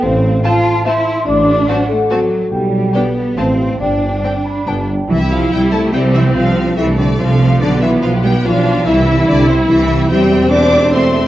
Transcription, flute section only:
\new Staff \with { instrumentName = "Flute section" } { \time 3/4 \key c \major \tempo 4 = 144 f''4 a''4 c'''4 | d'''4 fis''2 | g''4 d''4 f''4 | g''4 g''8 b''8 a''8 g''8 |
r2. | r2. | r2. | r2. |
r2. | }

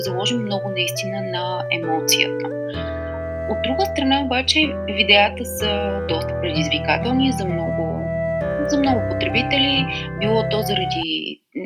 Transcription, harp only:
\new Staff \with { instrumentName = "Harp" } { \clef bass \time 3/4 \key e \minor \tempo 4 = 66 b,2 <b d' a'>4 | e,2 <g e' fis'>4 | e,8 b,8 e8 g8 e4 | c,8 g,8 c8 e8 c4 | }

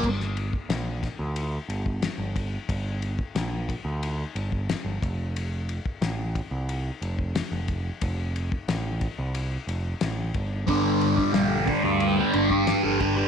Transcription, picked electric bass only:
\new Staff \with { instrumentName = "Picked electric bass" } { \clef bass \time 4/4 \key g \minor \tempo 4 = 90 g,,4 bes,,8. d,8. g,,8. g,,8. | g,,4 bes,,8. d,8. g,,8. g,,16 f,,8~ | f,,4 a,,8. c,8. f,,8. f,,8. | f,,4 a,,8. c,8. f,,8 a,,8 g,,8 |
g,,4 bes,,8. d,8. g,,8. g,,8. | }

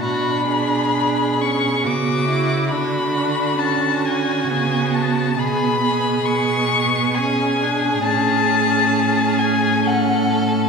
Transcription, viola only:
\new Staff \with { instrumentName = "Viola" } { \time 3/4 \key b \dorian \tempo 4 = 67 d'4 d'8 cis'8 b8 e'8 | d'4 cis'4 b4 | b4 b4 cis'8 d'8 | cis'2. | }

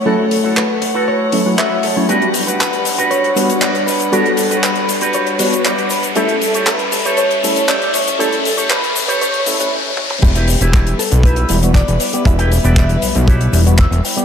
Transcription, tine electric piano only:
\new Staff \with { instrumentName = "Tine electric piano" } { \time 4/4 \key e \dorian \tempo 4 = 118 <fis a cis' e' a'>16 r2 r16 <fis a cis' e' a'>16 <fis a cis' e' b'>16 r8. <fis a cis' e' cis''>16 | <g b d' fis' b'>16 r2 r16 <g b d' fis' b'>16 r4 r16 | <g b d' fis' b'>16 r2 r16 <g b d' fis' b'>16 r4 r16 | <g a cis' e' a'>16 r2 r16 <g a cis' e' a'>16 r4 r16 |
<g a cis' e' a'>16 r2 r16 <g a cis' e' a'>16 <g a cis' e' b'>16 r4 | <g b e'>16 r2 r16 <g b e'>16 <g b fis'>16 r8. <g b g'>16 | <g b e'>16 r2 r16 <g b e'>16 <g b fis'>16 r8. <g b g'>16 | }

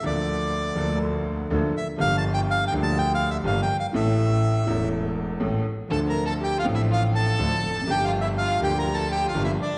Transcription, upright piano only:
\new Staff \with { instrumentName = "Upright piano" } { \clef bass \time 4/4 \key g \dorian \tempo 4 = 122 <d, d f bes d' a'>4. <d, d f bes d' a'>4. <d, d f bes d' a'>8 r8 | <g,, g, f bes d' g'>4. <d, d f bes d' g'>4. <g,, g, f bes d' g'>8 r8 | <a,, a, e a cis' a'>4. <e,, e, e a cis' a'>4. <a,, a, e a cis' a'>8 r8 | <d, d f c' d' a'>4. <a,, a, f c' d' a'>4. <d, d f c' d' a'>8 r32 e,32 f,32 fis,32 |
<g,, g, f bes d' g'>4. <d, d f bes d' g'>4. <g,, g, f bes d' g'>8 r8 | }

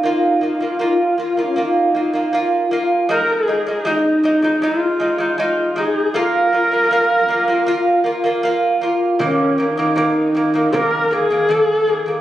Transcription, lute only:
\new Staff \with { instrumentName = "Lute" } { \time 4/4 \tempo 4 = 79 <bes f'>8 <bes f'>16 <bes f'>16 <bes f'>8 <bes f'>16 <bes f'>16 <bes f'>8 <bes f'>16 <bes f'>16 <bes f'>8 <bes f'>8 | <aes ees'>8 <aes ees'>16 <aes ees'>16 <aes ees'>8 <aes ees'>16 <aes ees'>16 <aes ees'>8 <aes ees'>16 <aes ees'>16 <aes ees'>8 <aes ees'>8 | <bes f'>8 <bes f'>16 <bes f'>16 <bes f'>8 <bes f'>16 <bes f'>16 <bes f'>8 <bes f'>16 <bes f'>16 <bes f'>8 <bes f'>8 | <ees bes>8 <ees bes>16 <ees bes>16 <ees bes>8 <ees bes>16 <ees bes>16 <ees bes>8 <ees bes>16 <ees bes>16 <ees bes>8 <ees bes>16 <ees bes>16 | }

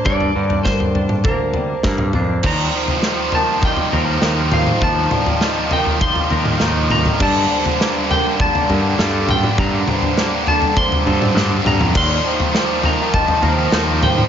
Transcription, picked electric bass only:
\new Staff \with { instrumentName = "Picked electric bass" } { \clef bass \time 4/4 \key ees \lydian \tempo 4 = 101 g,8 g,4. d,4 g,8 f,8 | ees,8 r2 ees,8 ees,4 | ees,8 r2 ees,8 ees,4 | g,8 r2 g,8 g,4 |
g,8 r2 g,8 g,8 g,16 f,16 | ees,8 r2 ees,8 ees,4 | }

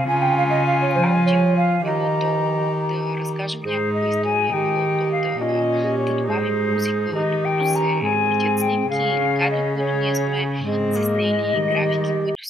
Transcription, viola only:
\new Staff \with { instrumentName = "Viola" } { \time 6/8 \key ees \mixolydian \tempo 4. = 68 f'2. | g'2~ g'8. r16 | ees'4. ees'4. | des'4. ees'4. |
ees'8. des'8. c'4. | des'4. des'4. | c'8 bes8 aes8 g4. | }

